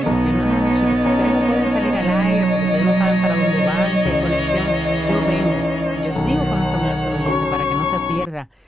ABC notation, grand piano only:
X:1
M:4/4
L:1/8
Q:1/4=59
K:Bmix
V:1 name="Grand piano"
B,,,2 [CDc]6 | C,,2 [CDc]2 B,,,2 [CFcc']2 |]